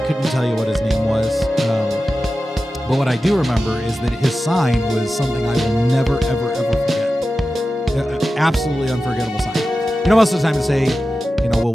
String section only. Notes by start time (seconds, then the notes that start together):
Already playing: G#4 C5 D#5
0.90 G#4 C5 F5
3.56 F4 F5
8.54 F#4 F#5
11.54 F4 F5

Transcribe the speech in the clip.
couldn't tell you what his name was um, but what i do remember is that his sign was something i will never ever ever forget uh, absolutely unforgettable sign. You know, most of the time they say, you know, we'll